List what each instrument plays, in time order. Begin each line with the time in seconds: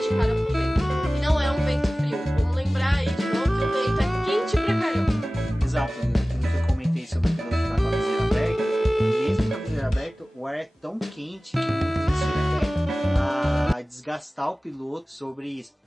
Already playing: clean electric guitar C4
0.00 alto saxophone A4
0.10 fingered electric bass G2, clean electric guitar C4 E4 G4 C5, closed hi-hat
0.22 fingered electric bass A1, muted clean electric guitar stroke, kick, closed hi-hat
0.36 muted clean electric guitar stroke, closed hi-hat
0.49 fingered electric bass C2, open hi-hat
0.54 alto saxophone E4
0.64 muted clean electric guitar stroke, closed hi-hat
0.76 fingered electric bass D2, muted clean electric guitar stroke, kick, snare
0.81 alto saxophone F#4
0.90 clean electric guitar C4 E4 G4 C5, closed hi-hat
1.03 fingered electric bass C2, clean electric guitar C4 E4 G4 C5, alto saxophone D4, open hi-hat
1.17 muted clean electric guitar stroke, closed hi-hat
1.30 fingered electric bass D2, muted clean electric guitar stroke, kick, closed hi-hat
1.44 clean electric guitar A3 E4 F#4 C#5, closed hi-hat
1.57 fingered electric bass D2, clean electric guitar A3 E4 F#4 C#5, open hi-hat
1.72 muted clean electric guitar stroke, closed hi-hat
1.84 muted fingered electric bass stroke, muted clean electric guitar stroke, kick, snare
1.99 fingered electric bass D3, muted clean electric guitar stroke, closed hi-hat
2.12 clean electric guitar A3 E4 F#4 C#5, open hi-hat
2.25 fingered electric bass D2, clean electric guitar A3 E4 F#4 C#5, closed hi-hat
2.38 fingered electric bass E2, muted clean electric guitar stroke, kick, closed hi-hat
2.52 muted clean electric guitar stroke, closed hi-hat
2.65 fingered electric bass F#2, open hi-hat
2.80 muted clean electric guitar stroke, closed hi-hat
2.92 fingered electric bass E2, muted clean electric guitar stroke, kick, snare
3.06 clean electric guitar A3 E4 F#4 C#5, snare
3.19 clean electric guitar A3 E4 F#4 C#5, alto saxophone E4, snare
3.33 muted clean electric guitar stroke, snare
3.45 fingered electric bass A1, alto saxophone G4, muted clean electric guitar stroke, kick, closed hi-hat
3.60 clean electric guitar A3 E4 G4 C#5, closed hi-hat
3.72 clean electric guitar A3 E4 G4 C#5, open hi-hat
3.87 fingered electric bass A1, muted clean electric guitar stroke, closed hi-hat
4.00 fingered electric bass A1, alto saxophone F#4, muted clean electric guitar stroke, kick, snare
4.14 muted clean electric guitar stroke, closed hi-hat
4.27 clean electric guitar A3 E4 G4 C#5, open hi-hat
4.42 clean electric guitar A3 E4 G4 C#5, closed hi-hat
4.54 alto saxophone E4, muted fingered electric bass stroke, muted clean electric guitar stroke, kick, closed hi-hat
4.68 fingered electric bass A2, muted clean electric guitar stroke, closed hi-hat
4.81 open hi-hat
4.95 fingered electric bass G2, muted clean electric guitar stroke, closed hi-hat
5.08 fingered electric bass A2, muted clean electric guitar stroke, kick, snare
5.22 clean electric guitar A3 E4 G4 C#5, closed hi-hat
5.34 fingered electric bass A1, clean electric guitar A3 E4 G4 C#5, open hi-hat
5.48 fingered electric bass A1, muted clean electric guitar stroke, closed hi-hat
5.61 fingered electric bass B1, muted clean electric guitar stroke, kick, closed hi-hat
5.76 clean electric guitar B3 F#4 A4 D5, closed hi-hat
5.88 clean electric guitar B3 F#4 A4 D5, open hi-hat
6.02 fingered electric bass B1, muted clean electric guitar stroke, closed hi-hat
6.15 fingered electric bass B1, muted clean electric guitar stroke, kick, snare
6.29 muted clean electric guitar stroke, closed hi-hat
6.41 fingered electric bass E2, clean electric guitar B3 E4 G#4 D5, open hi-hat
6.57 clean electric guitar B3 E4 G#4 D5, closed hi-hat
6.69 muted clean electric guitar stroke, kick, closed hi-hat
6.84 fingered electric bass E3, muted clean electric guitar stroke, closed hi-hat
6.96 open hi-hat
7.11 fingered electric bass E2, muted clean electric guitar stroke, closed hi-hat
7.23 fingered electric bass E3, muted clean electric guitar stroke, kick, snare
7.39 clean electric guitar B3 E4 G#4 D5, closed hi-hat
7.51 fingered electric bass E2, clean electric guitar B3 E4 G#4 D5, alto saxophone E4, open hi-hat
7.65 fingered electric bass G#1, muted clean electric guitar stroke, closed hi-hat
7.77 fingered electric bass A1, alto saxophone G4, muted clean electric guitar stroke, kick, closed hi-hat
7.92 clean electric guitar A3 E4 G4 C#5, closed hi-hat
8.05 clean electric guitar A3 E4 G4 C#5, open hi-hat
8.19 fingered electric bass A1, muted clean electric guitar stroke, closed hi-hat
8.31 fingered electric bass A1, alto saxophone A4, muted clean electric guitar stroke, kick, snare
8.46 muted clean electric guitar stroke, closed hi-hat
8.58 clean electric guitar A3 E4 G4 C#5, alto saxophone A4, open hi-hat
8.72 clean electric guitar A3 E4 G4 C#5, closed hi-hat
8.85 muted clean electric guitar stroke, muted fingered electric bass stroke, kick, closed hi-hat
8.98 fingered electric bass A2, muted clean electric guitar stroke, closed hi-hat
9.12 open hi-hat
9.25 fingered electric bass G2, muted clean electric guitar stroke, closed hi-hat
9.39 fingered electric bass A2, muted clean electric guitar stroke, kick, snare
9.51 clean electric guitar A3 E4 G4 C#5, closed hi-hat
9.65 fingered electric bass A1, muted clean electric guitar stroke, open hi-hat
9.79 fingered electric bass A1, muted clean electric guitar stroke, closed hi-hat
9.92 kick, crash
11.01 snare
11.54 alto saxophone E4, mid tom
11.69 mid tom
11.81 floor tom
11.96 floor tom
12.07 fingered electric bass D2, alto saxophone F#4, muted clean electric guitar stroke, kick, crash
12.21 clean electric guitar A3 E4 F#4 C#5, closed hi-hat
12.33 fingered electric bass D2, clean electric guitar A3 E4 F#4 C#5, open hi-hat
12.49 muted clean electric guitar stroke, closed hi-hat
12.59 alto saxophone D4, muted clean electric guitar stroke, kick, snare
12.76 fingered electric bass E2, muted clean electric guitar stroke, closed hi-hat
12.86 clean electric guitar A3 E4 F#4 C#5, alto saxophone D4, open hi-hat
13.02 fingered electric bass F#2, clean electric guitar A3 E4 F#4 C#5, closed hi-hat
13.15 muted clean electric guitar stroke, kick, closed hi-hat
13.30 muted clean electric guitar stroke, closed hi-hat
13.42 fingered electric bass D2, open hi-hat
13.55 muted clean electric guitar stroke, closed hi-hat
13.67 fingered electric bass D3, alto saxophone E4, kick